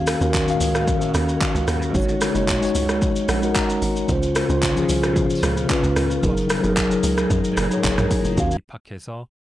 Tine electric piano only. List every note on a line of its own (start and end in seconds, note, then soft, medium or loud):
0.00 0.12 D#3 medium
0.00 0.13 C#4 medium
0.00 0.13 F#4 medium
0.00 0.14 F5 medium
0.20 0.42 D#3 medium
0.20 0.42 C#4 medium
0.20 0.43 F#4 medium
0.20 0.44 A#4 loud
0.46 1.33 D#3 medium
0.46 1.33 C#4 medium
0.46 1.34 F#4 medium
0.46 1.35 F5 loud
1.93 2.26 G#3 medium
1.93 2.27 D#4 medium
1.93 2.28 F#4 medium
1.93 2.28 C#5 loud
2.34 2.56 G#3 medium
2.34 2.57 D#4 medium
2.34 2.57 F#4 medium
2.34 2.58 C#5 loud
2.61 3.25 G#3 medium
2.61 3.26 D#4 medium
2.61 3.27 F#4 medium
2.61 3.27 C#5 loud
3.29 3.54 F#5 medium
3.41 3.95 G#3 medium
3.41 3.96 D#4 medium
3.41 3.97 F#4 medium
3.41 3.97 A#4 medium
3.56 4.06 A#5 medium
4.08 4.41 C#3 medium
4.08 4.41 C#4 medium
4.08 4.42 F4 medium
4.08 4.43 C5 medium
4.48 4.70 C#3 medium
4.48 4.71 C#4 medium
4.48 4.71 F4 medium
4.48 4.72 C5 loud
4.75 5.61 F3 medium
4.75 5.62 C#4 medium
4.75 5.62 F4 medium
4.75 5.63 G#4 loud
5.68 6.12 C#3 medium
5.68 6.13 C#4 medium
5.68 6.14 F4 medium
5.68 6.14 B4 loud
6.21 6.55 F#3 medium
6.21 6.55 D#4 medium
6.21 6.56 G#4 medium
6.21 6.57 A#4 medium
6.62 6.84 F#3 medium
6.62 6.85 D#4 medium
6.62 6.86 G#4 medium
6.62 6.86 A#4 loud
6.89 7.54 F#3 medium
6.89 7.54 D#4 medium
6.89 7.55 G#4 medium
6.89 7.56 A#4 loud
7.70 8.24 F#3 medium
7.70 8.25 D#4 medium
7.70 8.25 G#4 medium
7.70 8.26 C#5 loud
8.36 8.57 D#3 medium
8.36 8.57 C#4 medium
8.36 8.57 F#4 medium
8.36 8.57 F5 loud